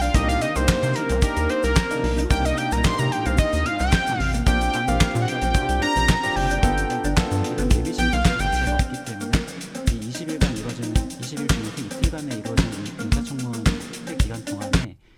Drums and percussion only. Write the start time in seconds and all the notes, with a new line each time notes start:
0.01 closed hi-hat, shaker
0.14 kick, closed hi-hat, shaker
0.29 closed hi-hat, shaker
0.41 closed hi-hat, shaker
0.56 closed hi-hat, shaker
0.68 kick, snare, clap, shaker
0.83 closed hi-hat, shaker
0.96 closed hi-hat
1.09 closed hi-hat, shaker
1.22 kick, closed hi-hat, shaker
1.36 closed hi-hat, shaker
1.49 closed hi-hat
1.63 closed hi-hat, shaker
1.76 kick, snare, clap, shaker
1.91 closed hi-hat, shaker
2.04 open hi-hat
2.17 closed hi-hat, shaker
2.31 kick, closed hi-hat, shaker
2.45 closed hi-hat, shaker
2.57 closed hi-hat, shaker
2.71 closed hi-hat, shaker
2.84 kick, snare, clap, shaker
2.98 closed hi-hat, shaker
3.12 closed hi-hat
3.26 closed hi-hat, shaker
3.38 kick, closed hi-hat, shaker
3.53 closed hi-hat, shaker
3.66 closed hi-hat
3.79 closed hi-hat, shaker
3.92 kick, snare, clap, shaker
4.07 closed hi-hat, shaker
4.20 open hi-hat
4.33 closed hi-hat, shaker
4.46 kick, closed hi-hat, shaker
4.61 closed hi-hat, shaker
4.74 closed hi-hat, shaker
4.88 closed hi-hat, shaker
5.00 kick, snare, clap, shaker
5.15 closed hi-hat, shaker
5.28 closed hi-hat
5.42 closed hi-hat, shaker
5.54 kick, closed hi-hat, shaker
5.69 closed hi-hat, shaker
5.82 closed hi-hat
5.96 closed hi-hat, shaker
6.08 kick, snare, clap, shaker
6.23 closed hi-hat, shaker
6.36 open hi-hat
6.50 closed hi-hat, shaker
6.63 kick, closed hi-hat, shaker
6.78 closed hi-hat, shaker
6.90 closed hi-hat
7.04 closed hi-hat, shaker
7.17 kick, snare, clap, shaker
7.31 closed hi-hat, shaker
7.44 closed hi-hat
7.58 closed hi-hat, shaker
7.71 kick, closed hi-hat, shaker
7.85 closed hi-hat, shaker
7.98 closed hi-hat, shaker
8.12 closed hi-hat, shaker
8.25 kick, snare, clap, shaker
8.39 closed hi-hat, shaker
8.52 open hi-hat, shaker
8.66 closed hi-hat, shaker
8.79 kick, closed hi-hat, shaker
8.94 closed hi-hat, shaker
9.06 closed hi-hat, shaker
9.21 closed hi-hat, shaker
9.33 kick, snare, clap, shaker
9.48 closed hi-hat, shaker
9.61 closed hi-hat, shaker
9.75 closed hi-hat, shaker
9.87 kick, closed hi-hat, shaker
10.02 closed hi-hat, shaker
10.15 closed hi-hat, shaker
10.28 closed hi-hat, shaker
10.41 kick, snare, clap, shaker
10.56 closed hi-hat, shaker
10.69 closed hi-hat
10.82 closed hi-hat, shaker
10.96 kick, closed hi-hat, shaker
11.10 closed hi-hat, shaker
11.22 closed hi-hat, shaker
11.37 closed hi-hat, shaker
11.49 kick, snare, clap, shaker
11.64 closed hi-hat, shaker
11.77 closed hi-hat, shaker
11.91 closed hi-hat, shaker
12.03 kick, closed hi-hat, shaker
12.18 closed hi-hat, shaker
12.31 closed hi-hat, shaker
12.45 closed hi-hat, shaker
12.57 kick, snare, clap, shaker
12.72 closed hi-hat, shaker
12.86 closed hi-hat
12.99 closed hi-hat, shaker
13.12 kick, closed hi-hat, shaker
13.27 closed hi-hat, shaker
13.39 closed hi-hat, shaker
13.53 closed hi-hat, shaker
13.66 kick, snare, clap, shaker
13.80 closed hi-hat, shaker
13.93 closed hi-hat, shaker
14.07 closed hi-hat, shaker
14.20 kick, closed hi-hat, shaker
14.34 closed hi-hat, shaker
14.47 closed hi-hat, shaker
14.61 closed hi-hat, shaker
14.73 kick, snare, clap, shaker